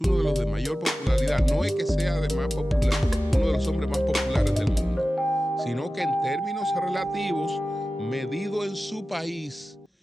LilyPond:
<<
  \new Staff \with { instrumentName = "Celesta" } { \time 4/4 \key g \minor \tempo 4 = 146 g'8 d''4 bes'4 c''8 d''8 d''8 | g'8 d''4 bes'4 d''4. | c''8 ees''4 c''4 d''8 ees''8 ees''8 | c''8 g''4 ees''4 g''4. |
g''2. r4 | r1 | }
  \new Staff \with { instrumentName = "Brass ensemble" } { \clef bass \time 4/4 \key g \minor << { g'1~ | g'1~ | g'1~ | g'1 |
<d g bes g'>1~ | <d g bes g'>1 | } \\ { <d g bes>1~ | <d g bes>1 | <ees c'>1~ | <ees c'>1 |
r1 | r1 | } >> }
  \new Staff \with { instrumentName = "808-style bass" } { \clef bass \time 4/4 \key g \minor g,,4. r4 g,,8. g,,8 g,16 | r8 g,,4 bes,,8 g,,8 g,,16 g,,8 d,8. | c,2~ c,8 g,8. bes,,8. | r1 |
r1 | r1 | }
  \new DrumStaff \with { instrumentName = "Drums" } \drummode { \time 4/4 <hh bd>8. hh16 r8 hh8 <hc hh sn>8 bd16 hh16 hh16 bd16 hh8 | hh8. hh16 r8 hh8 hh8 bd16 <hh bd>16 <hc sn>16 bd16 <hh ss>8 | <hh bd>8. hh16 r8 hh8 <hc hh sn>8 bd16 hh16 hh16 bd16 hh8 | r4 r4 r4 r4 |
r4 r4 r4 r4 | r4 r4 r4 r4 | }
>>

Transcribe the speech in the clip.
uno de los de mayor popularidad. No es que sea de más popular, uno de los hombres más populares del mundo, sino que en términos relativos, medido en su país,